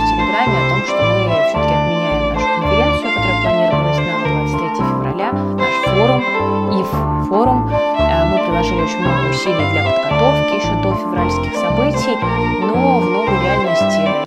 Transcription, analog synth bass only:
0.00 0.25 A1 loud
0.46 0.79 C2 loud
1.01 1.34 A1 medium
1.56 1.88 D2 loud
2.11 2.43 A1 medium
2.64 2.97 D2 loud
3.18 3.50 A1 medium
3.72 4.04 D2 loud
4.25 4.58 D2 medium
4.79 5.11 C2 loud
5.32 5.65 G2 medium
5.86 6.18 C2 loud
6.40 6.72 G2 medium
6.92 7.25 D2 loud
7.45 7.77 A1 medium
7.99 8.31 D2 loud
8.51 8.83 A1 medium
9.05 9.37 C2 loud
9.58 9.90 G2 medium
10.10 10.43 D2 loud
10.64 10.96 A1 medium
11.16 11.48 F1 loud
11.70 12.01 C2 medium
12.22 12.54 A#1 loud
12.74 13.06 F2 loud
13.28 13.59 C2 loud
13.81 14.12 G2 loud

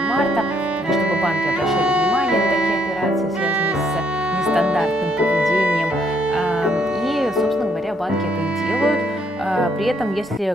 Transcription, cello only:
0.00 0.52 C#4 loud
0.50 0.86 D4 loud
0.87 1.59 E4 loud
1.58 2.29 F#4 loud
2.28 3.01 E4 loud
3.36 3.73 G4 loud
3.72 4.81 F#4 loud
4.79 5.19 A4 loud
5.17 5.92 B4 loud
5.90 6.64 A4 loud
6.62 7.73 F#4 loud
8.10 9.19 E4 loud
9.17 9.58 D4 medium
9.57 10.32 C#4 medium
10.33 10.37 B3 medium

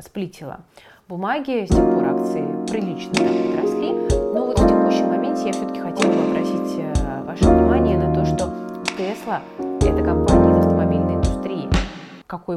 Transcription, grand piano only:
1.69 2.88 F#3 medium
1.69 2.89 A#3 medium
1.69 2.89 C#4 medium
1.74 2.90 D#4 medium
1.74 2.91 F4 medium
3.12 4.31 F#3 medium
3.12 4.32 A#3 medium
3.12 4.33 C#4 medium
3.17 3.62 D#4 medium
3.17 3.64 F4 medium
3.63 3.85 D#4 soft
3.63 3.85 G#4 medium
3.87 4.09 F4 soft
3.87 4.09 A#4 medium
4.10 4.33 G#4 soft
4.10 4.33 C#5 medium
4.34 4.80 A#4 soft
4.34 4.79 D#5 soft
4.55 5.74 G3 medium
4.55 5.75 A3 medium
4.55 5.76 C4 medium
4.60 5.76 D#4 medium
4.60 5.77 F4 medium
5.97 7.16 G3 medium
5.97 7.17 A3 medium
5.97 7.18 C4 medium
6.01 7.18 D#4 medium
6.01 7.19 F4 medium
7.41 8.59 F#3 medium
7.41 8.60 A#3 medium
7.41 8.61 C#4 medium
7.45 8.62 D#4 medium
7.45 8.62 F4 medium
9.58 9.81 C#4 soft
9.58 9.80 F#4 medium
9.81 10.05 D#4 soft
9.81 10.04 G#4 medium
10.06 10.31 F4 soft
10.06 10.51 A#4 medium
10.26 11.45 G3 medium
10.26 11.46 A3 medium
10.26 11.47 C4 medium
10.31 11.48 D#4 medium
10.31 11.48 F4 medium

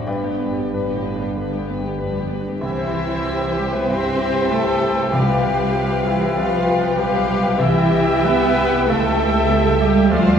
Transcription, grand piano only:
0.06 1.34 G2 medium
0.06 0.73 B4 soft
0.06 1.96 D5 soft
0.06 1.96 G5 medium
0.30 0.65 B3 soft
0.53 0.87 G4 soft
0.74 1.08 B4 soft
0.97 1.30 G4 soft
1.15 1.49 D4 soft
1.37 1.70 D3 soft
1.58 1.92 B3 soft
1.78 2.12 G4 soft
1.99 2.33 B4 soft
2.20 2.54 G4 soft
2.41 2.63 D4 soft
2.61 3.85 C2 medium
2.78 3.04 C5 medium
2.94 3.20 G4 soft
3.10 3.36 C5 medium
3.26 3.52 G4 medium
3.41 3.67 C5 medium
3.57 3.83 G4 medium
3.73 3.98 C5 medium
3.88 4.13 G2 soft
4.03 4.29 C5 medium
4.19 4.44 G4 medium
4.35 4.60 C5 soft
4.51 4.76 G4 medium
4.66 4.91 C5 medium
4.83 5.07 G4 soft
4.97 5.13 C5 soft
5.12 6.32 C2 medium
5.29 5.53 B4 medium
5.43 5.68 G4 medium
5.59 5.84 B4 medium
5.76 6.00 G4 medium
5.91 6.15 B4 medium
6.07 6.31 G4 medium
6.22 6.46 B4 medium
6.38 7.56 C2 medium
6.53 6.77 G4 medium
6.68 6.92 F4 medium
6.84 7.08 B4 medium
6.99 7.23 G4 medium
7.13 7.38 B4 medium
7.28 7.53 G4 medium
7.44 7.59 B4 medium
7.59 8.84 C2 medium
7.74 8.02 G4 medium
7.91 8.19 E4 medium
8.09 8.35 G4 medium
8.26 8.51 E4 medium
8.42 8.67 G4 medium
8.58 8.82 E4 medium
8.74 8.89 G4 medium
8.89 10.09 C#2 medium
9.05 9.29 A4 medium
9.20 9.45 G4 medium
9.36 9.60 A4 medium
9.51 9.76 G4 medium
9.66 9.91 A4 medium
9.81 10.05 G4 medium
9.97 10.12 A4 medium
10.11 10.38 D2 medium
10.27 10.38 C5 medium

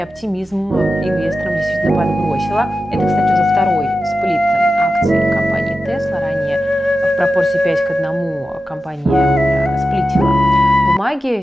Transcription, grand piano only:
0.00 0.71 D#1 medium
0.00 0.69 D#2 medium
0.00 0.69 C#4 soft
0.00 0.70 F#4 soft
0.00 0.70 A#4 soft
0.00 0.71 D#5 soft
0.70 1.83 G#1 medium
0.70 1.84 B3 soft
0.70 1.85 F#4 soft
0.74 1.85 A#4 soft
0.74 1.86 C#5 soft
1.84 2.92 G#1 soft
1.84 2.93 B3 soft
1.84 2.93 F#4 soft
1.84 2.94 A#4 soft
1.89 2.95 C#5 soft
2.93 5.00 G#1 soft
2.93 5.01 B3 soft
2.93 5.02 F#4 soft
2.93 5.02 A#4 soft
2.98 5.03 C#5 soft
5.01 9.04 F#1 medium
5.01 9.05 G#3 soft
5.01 9.06 E4 soft
5.01 9.06 A#4 soft
5.06 9.07 C#5 soft
9.05 10.14 C#2 soft
9.05 10.14 G#3 soft
9.05 10.15 E4 soft
9.05 10.16 G#4 soft
9.10 10.16 C#5 soft
10.15 10.97 C#2 soft
10.15 10.97 G#3 soft
10.15 10.97 E4 soft
10.19 10.97 G#4 soft
10.19 10.97 C#5 soft

